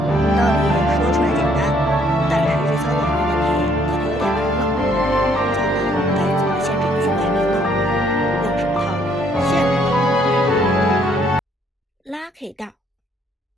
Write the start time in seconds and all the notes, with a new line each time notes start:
Already playing: A2 A3 F4 G4 A4 D5
0.08 D2 G3 A3 E4 G4 D5 G5 A5, tam-tam
0.24 A3
0.39 A3 D4 A4 E5
0.54 D5
0.69 D2 F3 A3 D4 F4 D5 F5 A5
0.84 D5
0.99 A3 D4 A4 C5
1.13 D4
1.28 C#2 E3 A3 C#4 E4 C#5 E5 A5
1.41 D3 A3 A#3 D4 D5
1.59 A3 E4 A4
1.74 E5
1.85 C#2 C#3 A3 C#4 C#5 E5 A5
2.00 E3 C#4 E4 E5
2.17 A3 E4 A4
2.30 E4
2.43 D2 D3 A3 D4 D5 A5
2.60 A3
2.74 A3 D4 D5 F5
2.89 A4
3.01 D2 F3 A3 D4 F4 D5 F5 A5 D6
3.19 D5
3.33 A3 D4 A4 C5
3.47 D4
3.62 D2 A2 D5
3.77 A3
3.90 A3 D4 D5 E5
4.05 A4
4.20 D2 G3 E4 G4 F5 G5 D6
4.34 A3 F4 A4 D5 A5
4.50 A3 D4 A4
4.65 D4
4.78 G1 G2 F3 C4 D4 A4 C5 E5 F5 C6
4.92 G3
5.06 F3 D4 D5
5.21 G4
5.35 G1 A#3 D4 G4 A#4 E5 F5 A#5 D6
5.49 D5
5.64 F3 D4 G4 F5
5.78 D4
5.92 F#1 F#2 D3 A3 D4 F#4 A4 F#5 A5
5.97 D5
6.07 G3 A3 E4 G4 G5
6.21 D3 D4 D5
6.35 A4
6.47 F#1 D4 F#4 F#5 D6
6.51 F#3 D5 F#5
6.63 A3 F#4 A4 D5 A5
6.77 D3 D4 A4
6.93 D4
7.06 G1 G2 F3 G3 D4 G4 A#4 F5 G5
7.22 F3
7.35 F3 D4 D5
7.50 F4
7.64 G1 A#3 D4 G4 A#4 F5 A#5 D6
7.79 D5
7.93 F3 D4 F4
8.07 D4
8.20 G1 D3
8.33 F3
8.48 F3 D4 D5
8.63 F4
8.76 G1 D5 D6
8.92 D5
9.06 F3 D4 F4 E5
9.21 D4
9.32 F1 F2 B3 C#4 G#4 C#5 F5 G#5 C#6
9.36 C#6
9.49 G#3
9.63 G#3 C#4 B4 F#5
9.77 C#5
9.89 F1 B3 G#4 B4 G#5 B5
9.94 B5
10.06 C#5
10.20 G#3 C#4 G#4
10.33 C#4
10.47 F#1 F#2 F#3 A3 C#4 F#4 A4 F#5 A5
10.61 F#3 G#3 E4 G#4 G#5
10.65 G#5
10.76 F#3 C#4 C#5
10.90 F#4
11.03 F#1 F#3 C#4 F#4 A4 F#5 C#6
11.08 F#5
11.16 A3 F#4 A4 C#5 A5
11.21 A5
11.32 F#3 C#4 F#4